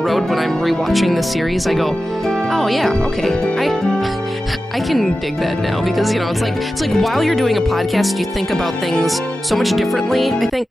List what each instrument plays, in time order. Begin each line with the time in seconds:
0.07 nylon-string guitar C#3 G#3 B3 E4, string section B3 E4 C#5, flugelhorn G#4
0.27 nylon-string guitar G#3 B3 E4, flugelhorn F#4
0.62 flugelhorn F#4
0.68 flugelhorn E4
0.86 nylon-string guitar C3 G3 A#3 E4, string section A#3 C5
1.65 nylon-string guitar F3 A3 E4 G4, string section A3 G4 E5
2.08 flugelhorn A4
2.23 nylon-string guitar A3 E4 G4, flugelhorn G4
2.43 nylon-string guitar C3
2.83 nylon-string guitar A3 E4 G4
3.22 nylon-string guitar E3 A3 D4 G4, string section D4 A4 F#5
3.42 nylon-string guitar A3 D4 G4
3.65 flugelhorn A4
3.81 nylon-string guitar G3 C#4, flugelhorn G4
3.99 nylon-string guitar A2, string section C#4 A4 A#4 G5
4.78 nylon-string guitar D3 F3 C4 E4, string section D4 C5 E5
5.37 nylon-string guitar F3 C4 E4
5.58 nylon-string guitar A2
5.79 flugelhorn F4
5.96 nylon-string guitar F3 C4 E4
6.01 flugelhorn A4
6.35 nylon-string guitar D3 C4 F#4 A4, string section F#5
6.55 nylon-string guitar C4 F#4 A4
6.94 nylon-string guitar C4 F#4 A4
7.14 nylon-string guitar A2 C4 F#4 A4
7.93 nylon-string guitar G3 C4 F4 A#4, string section F4 A#4 C5 G5 A5
8.52 nylon-string guitar C4 F4 A#4
8.72 nylon-string guitar D3
8.94 flugelhorn A4
9.11 nylon-string guitar C4 F4 A#4
9.16 flugelhorn C5
9.51 nylon-string guitar F#3 A#3 E4 G#4, string section F#4 E5 G#5
9.70 nylon-string guitar A#3 E4 G#4
10.11 nylon-string guitar A#3 E4 G#4
10.30 nylon-string guitar C#3 A#3 E4 G#4